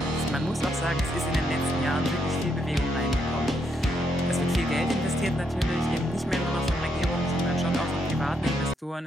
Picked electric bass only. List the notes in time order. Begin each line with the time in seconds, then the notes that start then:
Already playing: D#1
0.29 D#1
0.64 C#2
1.00 D#1
1.34 F1
2.06 F#1
2.42 D#1
2.77 C#2
3.13 D#1
3.49 D#1
3.83 F1
4.55 D#1
5.24 D#1
5.62 D#1
5.96 D#1
6.32 C#2
6.68 D#1
7.03 F1
7.74 F#1
8.08 D#1
8.44 C#2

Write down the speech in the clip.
Und man muss auch sagen, es ist in den letzten Jahren wirklich viel Bewegung reingekommen. Es wird viel Geld investiert natürlich, eben nicht mehr nur noch von Regierungen, sondern schon auch von privaten Investoren.